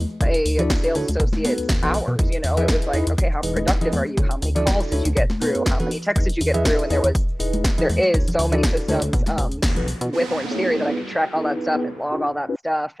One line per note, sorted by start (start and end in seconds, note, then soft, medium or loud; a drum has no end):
0.10 shaker soft
0.21 0.30 D2 loud
0.21 0.32 D4 medium
0.21 0.32 E4 medium
0.21 0.32 F#4 medium
0.21 0.32 A4 medium
0.21 0.32 C#5 medium
0.21 kick loud
0.21 closed hi-hat medium
0.21 shaker medium
0.34 closed hi-hat soft
0.34 shaker soft
0.45 0.78 D2 medium
0.45 open hi-hat loud
0.45 shaker medium
0.59 0.92 D4 medium
0.59 0.92 E4 medium
0.59 0.92 F#4 medium
0.59 0.92 A4 medium
0.59 0.93 D5 loud
0.59 closed hi-hat soft
0.59 low conga medium
0.59 shaker soft
0.70 kick loud
0.70 snare loud
0.70 closed hi-hat medium
0.84 closed hi-hat soft
0.95 1.05 D2 medium
0.95 1.06 D4 medium
0.95 1.06 E4 medium
0.95 1.07 F#4 medium
0.95 1.07 A4 medium
0.95 1.07 C#5 medium
0.95 open hi-hat loud
0.95 shaker medium
1.08 1.17 D2 medium
1.08 closed hi-hat soft
1.08 shaker soft
1.20 1.30 B2 loud
1.20 kick loud
1.20 closed hi-hat medium
1.20 shaker soft
1.33 snare soft
1.33 high conga medium
1.33 shaker soft
1.44 1.54 B2 medium
1.44 1.79 B3 medium
1.44 1.80 D#4 medium
1.44 1.80 F#4 medium
1.44 1.80 A4 medium
1.44 1.80 B4 medium
1.44 open hi-hat loud
1.44 shaker medium
1.58 1.67 D#2 soft
1.58 closed hi-hat soft
1.58 shaker soft
1.69 1.84 D#2 medium
1.69 kick loud
1.69 snare loud
1.69 closed hi-hat medium
1.83 2.00 B1 loud
1.83 1.93 B3 medium
1.83 1.93 D#4 medium
1.83 1.93 F#4 medium
1.83 1.93 A4 medium
1.83 1.93 B4 loud
1.83 closed hi-hat soft
1.83 low conga medium
1.94 open hi-hat loud
1.94 shaker medium
2.08 2.16 B2 medium
2.08 shaker soft
2.19 2.29 E2 loud
2.19 2.30 D#4 medium
2.19 2.31 E4 medium
2.19 2.31 G#4 medium
2.19 2.31 B4 medium
2.19 2.31 D#5 medium
2.19 kick loud
2.19 closed hi-hat medium
2.32 closed hi-hat soft
2.43 2.76 E2 medium
2.43 open hi-hat loud
2.43 shaker medium
2.57 2.91 E4 medium
2.57 2.91 G#4 medium
2.57 2.91 B4 medium
2.57 2.91 D#5 medium
2.57 2.91 E5 loud
2.57 closed hi-hat soft
2.57 low conga medium
2.57 shaker soft
2.68 kick loud
2.68 snare loud
2.68 closed hi-hat medium
2.82 closed hi-hat soft
2.93 3.03 E2 medium
2.93 3.05 D#4 medium
2.93 3.05 E4 medium
2.93 3.05 G#4 medium
2.93 3.05 B4 medium
2.93 3.05 D#5 medium
2.93 open hi-hat loud
2.93 shaker medium
3.07 3.15 E2 medium
3.07 closed hi-hat soft
3.07 shaker soft
3.18 kick loud
3.18 closed hi-hat medium
3.32 shaker soft
3.43 3.75 E1 medium
3.43 3.78 D#4 medium
3.43 3.78 E4 medium
3.43 3.78 G#4 medium
3.43 3.78 B4 medium
3.43 3.78 D#5 medium
3.43 open hi-hat loud
3.43 shaker medium
3.56 closed hi-hat soft
3.56 high conga medium
3.56 shaker soft
3.68 kick loud
3.68 snare loud
3.68 closed hi-hat medium
3.81 3.91 D#4 medium
3.81 3.91 E4 medium
3.81 3.91 G#4 medium
3.81 3.91 B4 medium
3.81 3.91 D#5 loud
3.81 closed hi-hat soft
3.81 low conga medium
3.92 4.02 E2 loud
3.92 open hi-hat loud
3.92 high conga medium
3.92 shaker medium
4.07 shaker soft
4.17 4.27 D2 loud
4.17 4.29 D4 medium
4.17 4.29 E4 medium
4.17 4.29 F#4 medium
4.17 4.29 A4 medium
4.17 4.29 C#5 medium
4.17 kick loud
4.17 closed hi-hat medium
4.17 shaker medium
4.31 closed hi-hat medium
4.31 shaker soft
4.42 4.75 D2 medium
4.42 open hi-hat loud
4.42 shaker medium
4.55 4.89 D4 medium
4.55 4.89 E4 medium
4.55 4.89 F#4 medium
4.55 4.89 A4 medium
4.55 4.89 D5 loud
4.55 closed hi-hat soft
4.55 low conga medium
4.55 shaker soft
4.67 kick loud
4.67 snare loud
4.67 closed hi-hat medium
4.80 closed hi-hat soft
4.91 5.02 D2 medium
4.91 5.03 D4 medium
4.91 5.03 E4 medium
4.91 5.03 F#4 medium
4.91 5.03 A4 medium
4.91 5.03 C#5 medium
4.91 open hi-hat loud
4.91 shaker medium
5.05 5.14 D2 medium
5.05 closed hi-hat medium
5.05 shaker soft
5.16 5.26 B2 loud
5.16 kick loud
5.16 closed hi-hat medium
5.16 shaker soft
5.30 snare soft
5.30 high conga medium
5.30 shaker soft
5.41 5.51 B2 medium
5.41 5.76 B3 medium
5.41 5.76 D#4 medium
5.41 5.76 F#4 medium
5.41 5.77 A4 medium
5.41 5.77 B4 medium
5.41 open hi-hat loud
5.41 shaker medium
5.55 5.64 F#2 soft
5.55 closed hi-hat soft
5.55 shaker soft
5.66 5.76 F#2 medium
5.66 kick loud
5.66 snare loud
5.66 closed hi-hat medium
5.66 shaker medium
5.79 5.89 B3 medium
5.79 5.89 D#4 medium
5.79 5.89 F#4 medium
5.79 5.89 A4 medium
5.79 5.89 B4 loud
5.79 closed hi-hat soft
5.79 low conga medium
5.91 open hi-hat loud
5.91 shaker medium
6.05 shaker soft
6.15 6.26 E2 loud
6.15 6.27 D#4 medium
6.15 6.27 E4 medium
6.15 6.27 G#4 medium
6.15 6.27 B4 medium
6.15 6.27 D#5 medium
6.15 kick loud
6.15 closed hi-hat medium
6.15 shaker medium
6.29 closed hi-hat medium
6.29 shaker soft
6.40 6.73 E2 medium
6.40 open hi-hat loud
6.40 shaker loud
6.54 6.87 E4 medium
6.54 6.87 G#4 medium
6.54 6.88 B4 medium
6.54 6.87 D#5 medium
6.54 6.88 E5 loud
6.54 closed hi-hat soft
6.54 low conga medium
6.54 shaker soft
6.65 kick loud
6.65 snare loud
6.65 closed hi-hat medium
6.79 closed hi-hat soft
6.90 7.00 E2 medium
6.90 7.01 D#4 medium
6.90 7.02 E4 medium
6.90 7.02 G#4 medium
6.90 7.02 B4 medium
6.90 7.02 D#5 medium
6.90 open hi-hat loud
6.90 shaker medium
7.04 7.12 E2 medium
7.04 closed hi-hat medium
7.04 shaker soft
7.15 kick loud
7.15 closed hi-hat medium
7.15 shaker medium
7.28 shaker soft
7.39 7.72 E1 medium
7.39 7.75 D#4 medium
7.39 7.75 E4 medium
7.39 7.75 G#4 medium
7.39 7.75 B4 medium
7.39 7.75 D#5 medium
7.39 open hi-hat medium
7.39 shaker loud
7.53 closed hi-hat soft
7.53 high conga medium
7.53 shaker soft
7.64 kick loud
7.64 snare loud
7.64 closed hi-hat medium
7.78 7.87 D#4 medium
7.78 7.88 E4 medium
7.78 7.88 G#4 medium
7.78 7.88 B4 medium
7.78 7.88 D#5 loud
7.78 closed hi-hat soft
7.78 low conga medium
7.89 7.99 E2 loud
7.89 open hi-hat medium
7.89 high conga medium
7.89 shaker medium
8.03 shaker soft
8.14 8.24 D2 loud
8.14 8.25 D4 medium
8.14 8.25 E4 medium
8.14 8.26 F#4 medium
8.14 8.26 A4 medium
8.14 8.26 C#5 medium
8.14 kick loud
8.14 closed hi-hat medium
8.14 shaker medium
8.28 closed hi-hat medium
8.28 low conga medium
8.28 shaker soft
8.39 8.71 D2 medium
8.39 open hi-hat loud
8.39 shaker medium
8.52 8.86 D4 loud
8.52 8.86 E4 medium
8.52 8.86 F#4 medium
8.52 8.86 A4 medium
8.52 8.86 D5 loud
8.52 closed hi-hat soft
8.52 low conga medium
8.52 shaker soft
8.63 kick loud
8.63 snare loud
8.63 closed hi-hat medium
8.77 closed hi-hat soft
8.88 8.98 D2 medium
8.88 9.00 D4 medium
8.88 9.00 E4 medium
8.88 9.00 F#4 medium
8.88 9.00 A4 medium
8.88 9.00 C#5 medium
8.88 open hi-hat loud
8.88 high conga medium
8.88 shaker loud
9.01 9.10 D2 medium
9.01 closed hi-hat medium
9.01 shaker soft
9.13 9.23 B2 loud
9.13 kick loud
9.13 closed hi-hat medium
9.13 shaker medium
9.26 snare soft
9.26 closed hi-hat soft
9.26 high conga medium
9.26 shaker soft
9.38 9.48 B2 loud
9.38 kick medium
9.38 open hi-hat loud
9.38 shaker loud
9.51 9.61 D#2 soft
9.51 closed hi-hat soft
9.51 shaker soft
9.62 9.78 D#2 medium
9.62 kick loud
9.62 snare loud
9.62 closed hi-hat medium
9.76 9.94 B1 loud
9.76 9.86 B3 medium
9.76 9.86 D#4 medium
9.76 9.86 F#4 medium
9.76 9.86 A4 medium
9.76 9.86 B4 medium
9.76 closed hi-hat soft
9.76 low conga medium
9.76 shaker soft
9.88 open hi-hat loud
9.88 shaker medium
10.01 10.09 B2 loud
10.01 closed hi-hat soft
10.01 shaker soft
10.12 10.24 B3 medium
10.12 10.24 D#4 medium
10.12 10.24 E4 medium
10.12 10.24 G#4 medium
10.12 10.24 B4 medium
10.12 downlifter medium
10.51 10.84 B3 medium
10.51 10.84 D#4 medium
10.51 10.84 E4 medium
10.51 10.84 G#4 medium
10.51 10.84 C#5 medium
10.87 10.98 B3 medium
10.87 10.98 D#4 medium
10.87 10.98 E4 medium
10.87 10.98 G#4 medium
10.87 10.98 B4 medium
11.36 11.71 B3 medium
11.36 11.71 D#4 medium
11.36 11.71 E4 medium
11.36 11.72 G#4 medium
11.36 11.72 B4 medium
11.74 11.84 B3 medium
11.74 11.84 D#4 medium
11.74 11.84 E4 medium
11.74 11.84 G#4 medium
11.74 11.85 B4 medium
12.11 12.22 C#4 medium
12.11 12.22 D4 medium
12.11 12.22 E4 medium
12.11 12.22 F#4 medium
12.11 12.22 A4 medium
12.49 12.56 C#4 medium
12.49 12.56 D4 medium
12.49 12.56 E4 medium
12.49 12.56 F#4 medium
12.49 12.56 B4 medium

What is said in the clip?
a sales associate's hours. You know, it was like, okay, how productive are you? How many calls did you get through? How many texts did you get through? And there was, there is so many systems um, with Orange Theory that I could track all that stuff and log all that stuff.